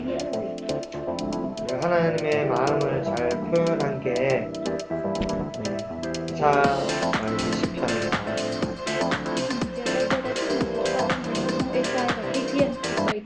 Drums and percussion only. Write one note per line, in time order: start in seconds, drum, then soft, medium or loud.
0.20 closed hi-hat medium
0.33 closed hi-hat soft
0.45 tambourine medium
0.58 closed hi-hat soft
0.69 closed hi-hat medium
0.83 closed hi-hat soft
0.94 tambourine medium
1.19 closed hi-hat medium
1.33 closed hi-hat soft
1.57 closed hi-hat soft
1.69 closed hi-hat medium
1.82 closed hi-hat medium
1.92 tambourine medium
2.18 closed hi-hat medium
2.32 closed hi-hat soft
2.56 closed hi-hat soft
2.67 closed hi-hat medium
2.81 closed hi-hat soft
2.92 tambourine medium
3.17 closed hi-hat medium
3.31 closed hi-hat medium
3.42 tambourine medium
3.56 closed hi-hat soft
3.67 closed hi-hat medium
3.80 closed hi-hat medium
3.92 tambourine medium
4.04 tambourine soft
4.16 closed hi-hat medium
4.30 closed hi-hat medium
4.41 tambourine medium
4.55 closed hi-hat soft
4.66 closed hi-hat medium
4.79 closed hi-hat medium
4.91 tambourine medium
5.04 tambourine soft
5.15 closed hi-hat medium
5.29 closed hi-hat medium
5.41 tambourine medium
5.53 closed hi-hat soft
5.53 tambourine soft
5.65 closed hi-hat medium
5.79 closed hi-hat medium
5.90 tambourine medium
6.03 closed hi-hat soft
6.14 closed hi-hat medium
6.28 closed hi-hat soft
6.39 tambourine medium
6.53 closed hi-hat soft
6.53 tambourine soft
6.64 kick loud
6.64 closed hi-hat medium
6.64 crash loud
6.64 tambourine medium
6.64 shaker soft
6.78 tambourine soft
6.78 shaker soft
6.89 open hi-hat loud
6.89 shaker medium
7.02 cross-stick medium
7.02 closed hi-hat medium
7.02 tambourine medium
7.02 shaker soft
7.14 kick loud
7.14 clap loud
7.14 closed hi-hat medium
7.14 shaker soft
7.27 closed hi-hat medium
7.27 tambourine soft
7.27 shaker soft
7.39 open hi-hat medium
7.39 shaker medium
7.52 cross-stick medium
7.52 closed hi-hat medium
7.52 tambourine medium
7.52 shaker soft
7.63 kick loud
7.63 closed hi-hat medium
7.63 tambourine medium
7.63 shaker soft
7.77 tambourine soft
7.77 shaker soft
7.88 open hi-hat loud
7.88 shaker medium
8.02 closed hi-hat medium
8.02 tambourine medium
8.02 shaker soft
8.13 kick loud
8.13 clap loud
8.13 closed hi-hat medium
8.13 shaker soft
8.27 tambourine soft
8.27 shaker soft
8.37 open hi-hat medium
8.37 shaker medium
8.52 tambourine medium
8.52 shaker soft
8.62 kick loud
8.62 closed hi-hat medium
8.62 tambourine medium
8.62 shaker soft
8.76 tambourine soft
8.76 shaker soft
8.87 open hi-hat loud
8.87 shaker medium
9.01 cross-stick medium
9.01 closed hi-hat medium
9.01 tambourine medium
9.01 shaker soft
9.12 kick loud
9.12 clap loud
9.12 closed hi-hat medium
9.12 tambourine medium
9.12 shaker soft
9.26 closed hi-hat medium
9.26 tambourine soft
9.26 shaker soft
9.37 open hi-hat loud
9.37 shaker medium
9.50 cross-stick medium
9.50 closed hi-hat medium
9.50 tambourine medium
9.50 shaker soft
9.61 kick loud
9.61 closed hi-hat medium
9.61 shaker soft
9.75 tambourine soft
9.75 shaker soft
9.86 open hi-hat loud
9.86 shaker medium
10.00 closed hi-hat medium
10.00 tambourine medium
10.00 shaker soft
10.11 kick loud
10.11 clap loud
10.11 closed hi-hat medium
10.11 shaker soft
10.25 tambourine soft
10.25 shaker soft
10.36 open hi-hat loud
10.36 shaker medium
10.50 tambourine medium
10.50 shaker soft
10.61 kick loud
10.61 closed hi-hat medium
10.61 tambourine medium
10.61 shaker soft
10.74 tambourine soft
10.74 shaker soft
10.86 open hi-hat loud
10.86 shaker medium
10.99 cross-stick medium
10.99 closed hi-hat medium
10.99 tambourine medium
10.99 shaker soft
11.10 kick loud
11.10 clap loud
11.10 closed hi-hat medium
11.10 tambourine medium
11.10 shaker soft
11.24 closed hi-hat medium
11.24 tambourine soft
11.24 shaker soft
11.35 open hi-hat loud
11.35 shaker medium
11.49 cross-stick medium
11.49 closed hi-hat medium
11.49 tambourine medium
11.49 shaker soft
11.59 kick loud
11.59 closed hi-hat medium
11.59 tambourine medium
11.59 shaker soft
11.73 tambourine soft
11.73 shaker soft
11.84 open hi-hat loud
11.84 shaker medium
11.98 closed hi-hat medium
11.98 tambourine medium
11.98 shaker soft
12.09 kick loud
12.09 clap loud
12.09 closed hi-hat medium
12.09 shaker soft
12.22 tambourine soft
12.22 shaker soft
12.34 open hi-hat loud
12.34 shaker medium
12.48 tambourine medium
12.48 shaker soft
12.58 kick loud
12.58 closed hi-hat medium
12.58 tambourine medium
12.58 shaker soft
12.72 tambourine soft
12.72 shaker soft
12.84 open hi-hat loud
12.84 shaker medium
12.96 cross-stick medium
12.96 closed hi-hat soft
12.96 tambourine medium
12.96 shaker soft
13.08 kick loud
13.08 clap loud
13.08 closed hi-hat medium
13.08 tambourine medium
13.08 shaker soft